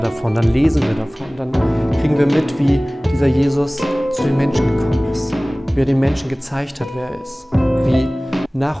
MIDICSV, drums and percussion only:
0, 0, Header, 1, 2, 480
1, 0, Start_track
1, 0, Tempo, 750000
1, 992, Time_signature, 4, 2, 24, 8
1, 5414, End_track
2, 0, Start_track
2, 0, Title_t, "Drums"
2, 29, Note_on_c, 9, 42, 78
2, 93, Note_off_c, 9, 42, 0
2, 272, Note_on_c, 9, 42, 66
2, 278, Note_on_c, 9, 36, 84
2, 336, Note_off_c, 9, 42, 0
2, 342, Note_off_c, 9, 36, 0
2, 413, Note_on_c, 9, 36, 87
2, 477, Note_off_c, 9, 36, 0
2, 495, Note_on_c, 9, 42, 70
2, 525, Note_on_c, 9, 38, 104
2, 559, Note_off_c, 9, 42, 0
2, 589, Note_off_c, 9, 38, 0
2, 744, Note_on_c, 9, 42, 51
2, 769, Note_on_c, 9, 38, 36
2, 808, Note_off_c, 9, 42, 0
2, 833, Note_off_c, 9, 38, 0
2, 985, Note_on_c, 9, 42, 74
2, 987, Note_on_c, 9, 36, 104
2, 1049, Note_off_c, 9, 42, 0
2, 1051, Note_off_c, 9, 36, 0
2, 1225, Note_on_c, 9, 36, 92
2, 1235, Note_on_c, 9, 42, 64
2, 1289, Note_off_c, 9, 36, 0
2, 1299, Note_off_c, 9, 42, 0
2, 1470, Note_on_c, 9, 42, 84
2, 1487, Note_on_c, 9, 38, 120
2, 1534, Note_off_c, 9, 42, 0
2, 1551, Note_off_c, 9, 38, 0
2, 1714, Note_on_c, 9, 36, 83
2, 1714, Note_on_c, 9, 42, 68
2, 1778, Note_off_c, 9, 36, 0
2, 1778, Note_off_c, 9, 42, 0
2, 1845, Note_on_c, 9, 42, 31
2, 1909, Note_off_c, 9, 42, 0
2, 1947, Note_on_c, 9, 36, 87
2, 1948, Note_on_c, 9, 42, 76
2, 2011, Note_off_c, 9, 36, 0
2, 2012, Note_off_c, 9, 42, 0
2, 2191, Note_on_c, 9, 42, 66
2, 2255, Note_off_c, 9, 42, 0
2, 2416, Note_on_c, 9, 42, 71
2, 2446, Note_on_c, 9, 38, 110
2, 2480, Note_off_c, 9, 42, 0
2, 2510, Note_off_c, 9, 38, 0
2, 2666, Note_on_c, 9, 42, 52
2, 2691, Note_on_c, 9, 38, 34
2, 2730, Note_off_c, 9, 42, 0
2, 2755, Note_off_c, 9, 38, 0
2, 2907, Note_on_c, 9, 42, 77
2, 2971, Note_off_c, 9, 42, 0
2, 3146, Note_on_c, 9, 36, 95
2, 3154, Note_on_c, 9, 42, 63
2, 3210, Note_off_c, 9, 36, 0
2, 3218, Note_off_c, 9, 42, 0
2, 3391, Note_on_c, 9, 42, 86
2, 3408, Note_on_c, 9, 38, 116
2, 3455, Note_off_c, 9, 42, 0
2, 3472, Note_off_c, 9, 38, 0
2, 3635, Note_on_c, 9, 36, 92
2, 3635, Note_on_c, 9, 42, 65
2, 3699, Note_off_c, 9, 36, 0
2, 3699, Note_off_c, 9, 42, 0
2, 3766, Note_on_c, 9, 42, 32
2, 3830, Note_off_c, 9, 42, 0
2, 3871, Note_on_c, 9, 36, 101
2, 3888, Note_on_c, 9, 38, 86
2, 3935, Note_off_c, 9, 36, 0
2, 3952, Note_off_c, 9, 38, 0
2, 4829, Note_on_c, 9, 36, 105
2, 4893, Note_off_c, 9, 36, 0
2, 5067, Note_on_c, 9, 36, 91
2, 5131, Note_off_c, 9, 36, 0
2, 5331, Note_on_c, 9, 38, 111
2, 5395, Note_off_c, 9, 38, 0
2, 5414, End_track
0, 0, End_of_file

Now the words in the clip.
davon, dann lesen wir davon, dann kriegen wir mit, wie dieser Jesus zu den Menschen gekommen ist, wie er den Menschen gezeigt hat, wer er ist, wie nach